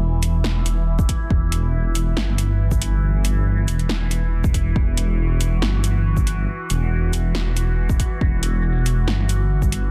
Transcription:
Already playing: detuned saw bass E1, synth drone E3 E4
0.23 closed hi-hat, shaker
0.44 snare
0.66 closed hi-hat, shaker
0.99 kick, shaker
1.09 kick, closed hi-hat
1.30 detuned saw bass E1, kick
1.52 closed hi-hat
1.95 closed hi-hat, shaker
2.17 detuned saw bass G1, snare
2.38 closed hi-hat, shaker
2.71 kick, shaker
2.82 closed hi-hat
3.03 detuned saw bass G1
3.25 closed hi-hat, shaker
3.68 detuned saw bass E1, closed hi-hat, shaker
3.79 closed hi-hat
3.89 snare
4.11 closed hi-hat, shaker
4.44 kick, shaker
4.54 kick, closed hi-hat
4.76 detuned saw bass E1, synth drone F#4, kick
4.97 closed hi-hat
5.41 closed hi-hat, shaker
5.62 detuned saw bass G1, snare
5.84 closed hi-hat, shaker
6.17 kick, shaker
6.27 closed hi-hat
6.70 detuned saw bass E1, closed hi-hat, shaker
7.13 closed hi-hat, shaker
7.35 snare
7.57 closed hi-hat, shaker
7.89 kick, shaker
8.00 kick, closed hi-hat
8.21 detuned saw bass E1, kick
8.43 closed hi-hat
8.86 closed hi-hat, shaker
9.08 detuned saw bass G1, snare
9.29 closed hi-hat, shaker
9.62 kick, shaker
9.72 closed hi-hat

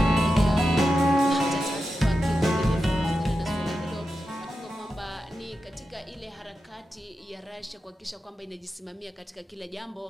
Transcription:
Already playing: fretless electric bass E2, tonewheel organ E3 G#3 B3 C#4, bass clarinet A3, clean electric guitar C#4
0.17 clean electric guitar E4, closed hi-hat
0.37 fretless electric bass E2, bass clarinet G#3, kick, closed hi-hat
0.57 tonewheel organ E3 G#3 B3 C#4, bass clarinet B3, clean electric guitar E4, closed hi-hat
0.77 bass clarinet C#4, clean electric guitar E4, snare, closed hi-hat
0.98 clean electric guitar C#4, closed hi-hat
1.19 closed hi-hat
1.40 clean electric guitar E4, snare, closed hi-hat
1.61 closed hi-hat
1.81 closed hi-hat
2.01 fretless electric bass E2, clean electric guitar D#4, kick, closed hi-hat
2.22 clean electric guitar C#4, closed hi-hat
2.42 clean electric guitar A3, bass clarinet A3, snare, closed hi-hat
2.62 fretless electric bass E2, bass clarinet A3, kick, snare, closed hi-hat
2.83 fretless electric bass E2, bass clarinet F#3, tonewheel organ F#3 G#3 B3 D#4, clean electric guitar F#4, kick, closed hi-hat
3.03 bass clarinet E3, closed hi-hat
3.25 fretless electric bass E2, kick, closed hi-hat
3.46 fretless electric bass E2, tonewheel organ F#3 G#3 B3 C#4, bass clarinet G#3, clean electric guitar E4, closed hi-hat
3.66 clean electric guitar D#4, snare, closed hi-hat
3.87 clean electric guitar E4, closed hi-hat
4.07 clean electric guitar E4, closed hi-hat
4.27 bass clarinet A3, clean electric guitar D#4, snare, closed hi-hat
4.47 bass clarinet B3, snare, closed hi-hat
4.68 bass clarinet A3, clean electric guitar B3, closed hi-hat
4.89 fretless electric bass B1, bass clarinet B3, kick, closed hi-hat
5.11 clean electric guitar C#4, closed hi-hat
5.31 snare, closed hi-hat
5.52 fretless electric bass B1, clean electric guitar D#4, kick, closed hi-hat
5.73 fretless electric bass E2, tonewheel organ F#3 G#3 B3 D#4, clean electric guitar C#4, kick, closed hi-hat
5.93 clean electric guitar D#4, closed hi-hat
6.14 fretless electric bass E2, kick, snare, closed hi-hat
6.35 tonewheel organ F#3 G#3 B3 D#4, clean electric guitar D#4, closed hi-hat
6.55 clean electric guitar D#4, snare, closed hi-hat
6.76 clean electric guitar B3, closed hi-hat
6.97 kick, closed hi-hat
7.17 bass clarinet A3, clean electric guitar E4, closed hi-hat
7.37 bass clarinet B3, snare, closed hi-hat
7.58 bass clarinet C#4, kick, closed hi-hat
7.79 fretless electric bass E2, bass clarinet B3, clean electric guitar D#4, closed hi-hat
8.00 fretless electric bass G#2, clean electric guitar C#4, closed hi-hat
8.21 fretless electric bass F#2, clean electric guitar B3, snare, closed hi-hat
8.41 fretless electric bass E2, kick, snare, closed hi-hat

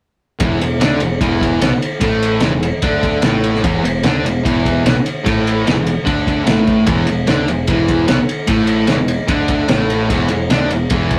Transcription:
0.39 picked electric bass E1, distorted electric guitar E2 E3, kick, ride
0.60 picked electric bass E1, distorted electric guitar E2, ride
0.80 picked electric bass D2, distorted electric guitar D3 D4, snare, ride
1.00 picked electric bass E1, distorted electric guitar E2, ride
1.21 picked electric bass E1, distorted electric guitar E2 E3, kick, ride
1.41 kick, ride
1.59 picked electric bass B1, distorted electric guitar B2 B3, snare, ride
1.70 muted distorted electric guitar stroke, muted picked electric bass stroke
1.82 ride
2.00 picked electric bass A1, distorted electric guitar A2 A3, kick, ride
2.23 ride
2.40 picked electric bass E1, distorted electric guitar E2 E3, snare, ride
2.52 picked electric bass E1, distorted electric guitar E2
2.63 ride
2.82 picked electric bass D2, distorted electric guitar D3 D4, kick, ride
3.03 kick, ride
3.22 picked electric bass A1, distorted electric guitar A2 A3, snare, ride
3.44 ride
3.55 snare
3.63 picked electric bass E1, distorted electric guitar E2 E3, kick, ride
3.83 picked electric bass E1, distorted electric guitar E2, ride
4.03 picked electric bass D2, distorted electric guitar D3 D4, snare, ride
4.23 picked electric bass E1, distorted electric guitar E2, ride
4.44 picked electric bass E1, distorted electric guitar E2 E3, kick, ride
4.65 kick, ride
4.84 picked electric bass B1, distorted electric guitar B2 B3, snare, ride
4.95 muted distorted electric guitar stroke, muted picked electric bass stroke
5.06 ride
5.24 picked electric bass A1, distorted electric guitar A2 A3, kick, ride
5.47 ride
5.65 picked electric bass E1, distorted electric guitar E2 E3, snare, ride
5.76 picked electric bass E1, distorted electric guitar E2
5.87 ride
6.05 picked electric bass D2, distorted electric guitar D3 D4, kick, ride
6.27 kick, ride
6.46 picked electric bass A1, distorted electric guitar A2 A3, snare, ride
6.67 kick, ride
6.86 picked electric bass E1, distorted electric guitar E2 E3, kick, ride
7.07 picked electric bass E1, distorted electric guitar E2, ride
7.26 picked electric bass D2, distorted electric guitar D3 D4, snare, ride
7.48 picked electric bass E1, distorted electric guitar E2, ride
7.67 picked electric bass E1, distorted electric guitar E2 E3, kick, ride
7.88 kick, ride
8.07 picked electric bass B1, distorted electric guitar B2 B3, snare, ride
8.18 muted distorted electric guitar stroke, muted picked electric bass stroke
8.29 ride
8.47 picked electric bass A1, distorted electric guitar A2 A3, kick, ride
8.67 ride
8.87 picked electric bass E1, distorted electric guitar E2 E3, snare, ride
8.98 picked electric bass E1, distorted electric guitar E2
9.08 ride
9.27 picked electric bass D2, distorted electric guitar D3 D4, kick, ride
9.48 kick, ride
9.68 picked electric bass A1, distorted electric guitar A2 A3, snare, ride
9.90 ride
10.08 picked electric bass E1, distorted electric guitar E2 E3, kick, ride
10.28 picked electric bass E1, distorted electric guitar E2, ride
10.50 picked electric bass D2, distorted electric guitar D3 D4, snare, ride
10.70 picked electric bass E1, distorted electric guitar E2, ride
10.89 picked electric bass E1, distorted electric guitar E2 E3, kick, ride
11.11 kick, ride

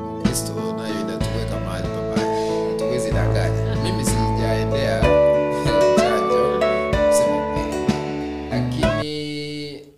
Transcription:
Already playing: upright bass E2, steel-string acoustic guitar A2 A3 E4 A4, resonator guitar played with a steel bar A4
0.25 upright bass A1, steel-string acoustic guitar E3, kick, snare, closed hi-hat
0.57 steel-string acoustic guitar A3, closed hi-hat
0.89 steel-string acoustic guitar E4, closed hi-hat
1.20 upright bass A1, steel-string acoustic guitar A2, kick, crash
1.52 steel-string acoustic guitar E4, ride
1.84 steel-string acoustic guitar A3, kick, ride
2.16 upright bass A1, steel-string acoustic guitar A4, snare, ride
2.48 steel-string acoustic guitar E3, ride
2.80 steel-string acoustic guitar C#5, ride
3.11 upright bass A1, steel-string acoustic guitar A2, kick, ride
3.44 steel-string acoustic guitar E4, ride
3.75 steel-string acoustic guitar A3, kick, ride
4.07 upright bass A1, steel-string acoustic guitar A4, snare, ride
4.39 steel-string acoustic guitar E3, ride
4.70 steel-string acoustic guitar C#5, ride
5.02 upright bass D2, steel-string acoustic guitar D3 A3 D4 F#4 B4, pedal steel guitar B4, resonator guitar played with a steel bar D5, kick, ride
5.34 steel-string acoustic guitar D4, ride
5.65 steel-string acoustic guitar E4, pedal steel guitar B4, resonator guitar played with a steel bar D5, kick, ride
5.81 steel-string acoustic guitar F#4
5.97 upright bass D2, steel-string acoustic guitar A3, pedal steel guitar D5, resonator guitar played with a steel bar F#5, snare, ride
6.29 steel-string acoustic guitar B4, ride
6.61 steel-string acoustic guitar F#4, pedal steel guitar C#5, resonator guitar played with a steel bar E5, ride
6.93 upright bass D2, steel-string acoustic guitar D3, pedal steel guitar B4, resonator guitar played with a steel bar D5, kick, ride
7.24 steel-string acoustic guitar D4, ride
7.56 steel-string acoustic guitar E4, kick, ride
7.72 steel-string acoustic guitar F#4
7.87 upright bass D2, steel-string acoustic guitar D3, snare, ride
8.20 ride
8.51 steel-string acoustic guitar B2, ride
8.83 upright bass A1, steel-string acoustic guitar A2, pedal steel guitar C#5, resonator guitar played with a steel bar E5, kick, ride

